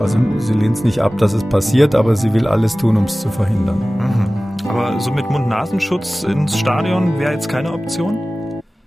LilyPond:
\new Staff \with { instrumentName = "Steel-string acoustic guitar" } { \time 4/4 \key g \mixolydian \tempo 4 = 111 << { <d b d' f'>4 b8 d'4 b4. | r4 g8 c'4 g4.~ | g8 <b d' g'>8 b8 g'4 d'4. | <e a cis' e'>8 <a cis' e'>8 a8 e'4 cis'4. | } \\ { g,8 d4. g,4 a,8 b,8 | c8 e4. g,4 b,8 a,8 | g,2. f,8 g,8 | a,1 | } >> }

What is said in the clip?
Also mhm. sie lehnt es nicht ab, dass es passiert, aber sie will alles tun, um es zu verhindern. Mhm. Aber so mit Mund-Nasenschutz ins Stadion wäre jetzt keine Option?